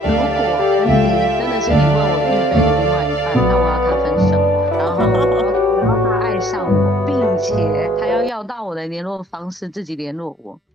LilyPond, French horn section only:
\new Staff \with { instrumentName = "French horn section" } { \time 6/8 \key d \minor \tempo 4. = 73 << { f''4. e''4. | f''2. | \key b \minor d''2. | cis''2. |
e''4. eis''4. | } \\ { a'2.~ | a'2. | b'2.~ | b'4. a'4. |
b'2. | } >> }